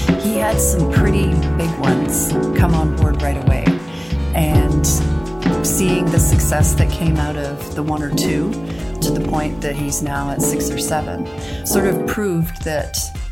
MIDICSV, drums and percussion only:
0, 0, Header, 1, 2, 480
1, 0, Start_track
1, 0, Key_signature, 2, "major"
1, 0, Tempo, 895522
1, 518, Time_signature, 4, 2, 24, 8
1, 6508, End_track
2, 0, Start_track
2, 0, Title_t, "Drums"
2, 39, Note_on_c, 9, 26, 68
2, 40, Note_on_c, 9, 42, 78
2, 45, Note_on_c, 9, 38, 105
2, 93, Note_off_c, 9, 26, 0
2, 94, Note_off_c, 9, 42, 0
2, 99, Note_off_c, 9, 38, 0
2, 277, Note_on_c, 9, 42, 60
2, 331, Note_off_c, 9, 42, 0
2, 515, Note_on_c, 9, 42, 79
2, 517, Note_on_c, 9, 36, 115
2, 568, Note_off_c, 9, 42, 0
2, 570, Note_off_c, 9, 36, 0
2, 764, Note_on_c, 9, 42, 52
2, 817, Note_off_c, 9, 42, 0
2, 902, Note_on_c, 9, 42, 35
2, 955, Note_off_c, 9, 42, 0
2, 983, Note_on_c, 9, 42, 78
2, 992, Note_on_c, 9, 26, 73
2, 1003, Note_on_c, 9, 38, 100
2, 1037, Note_off_c, 9, 42, 0
2, 1045, Note_off_c, 9, 26, 0
2, 1056, Note_off_c, 9, 38, 0
2, 1232, Note_on_c, 9, 42, 70
2, 1285, Note_off_c, 9, 42, 0
2, 1386, Note_on_c, 9, 36, 88
2, 1440, Note_off_c, 9, 36, 0
2, 1468, Note_on_c, 9, 42, 82
2, 1521, Note_off_c, 9, 42, 0
2, 1619, Note_on_c, 9, 36, 84
2, 1673, Note_off_c, 9, 36, 0
2, 1713, Note_on_c, 9, 42, 62
2, 1767, Note_off_c, 9, 42, 0
2, 1861, Note_on_c, 9, 36, 91
2, 1915, Note_off_c, 9, 36, 0
2, 1960, Note_on_c, 9, 26, 72
2, 1961, Note_on_c, 9, 42, 86
2, 1966, Note_on_c, 9, 38, 114
2, 2014, Note_off_c, 9, 26, 0
2, 2015, Note_off_c, 9, 42, 0
2, 2020, Note_off_c, 9, 38, 0
2, 2199, Note_on_c, 9, 42, 60
2, 2252, Note_off_c, 9, 42, 0
2, 2439, Note_on_c, 9, 36, 113
2, 2439, Note_on_c, 9, 42, 85
2, 2492, Note_off_c, 9, 36, 0
2, 2492, Note_off_c, 9, 42, 0
2, 2686, Note_on_c, 9, 42, 51
2, 2740, Note_off_c, 9, 42, 0
2, 2826, Note_on_c, 9, 42, 33
2, 2880, Note_off_c, 9, 42, 0
2, 2906, Note_on_c, 9, 42, 83
2, 2912, Note_on_c, 9, 26, 73
2, 2925, Note_on_c, 9, 38, 105
2, 2960, Note_off_c, 9, 42, 0
2, 2966, Note_off_c, 9, 26, 0
2, 2979, Note_off_c, 9, 38, 0
2, 3155, Note_on_c, 9, 42, 66
2, 3209, Note_off_c, 9, 42, 0
2, 3304, Note_on_c, 9, 42, 33
2, 3308, Note_on_c, 9, 36, 87
2, 3358, Note_off_c, 9, 42, 0
2, 3361, Note_off_c, 9, 36, 0
2, 3390, Note_on_c, 9, 42, 80
2, 3391, Note_on_c, 9, 36, 90
2, 3443, Note_off_c, 9, 42, 0
2, 3445, Note_off_c, 9, 36, 0
2, 3540, Note_on_c, 9, 36, 83
2, 3550, Note_on_c, 9, 38, 35
2, 3594, Note_off_c, 9, 36, 0
2, 3603, Note_off_c, 9, 38, 0
2, 3634, Note_on_c, 9, 42, 62
2, 3642, Note_on_c, 9, 36, 80
2, 3688, Note_off_c, 9, 42, 0
2, 3695, Note_off_c, 9, 36, 0
2, 3781, Note_on_c, 9, 42, 35
2, 3835, Note_off_c, 9, 42, 0
2, 6508, End_track
0, 0, End_of_file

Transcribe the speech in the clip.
he had some pretty big ones come on board right away. And seeing the success that came out of the one or two to the point that he's now at six or seven sort of proved that